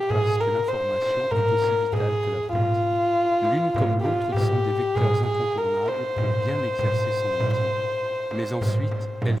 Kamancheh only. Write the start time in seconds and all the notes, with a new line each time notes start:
Already playing: G4
0.10 G#4
0.40 A#4
0.68 C5
1.31 A#4
1.93 G#4
2.52 F4
4.00 F4 G4
4.32 G4
4.95 G#4
5.26 G#4
5.58 A#4
5.88 C5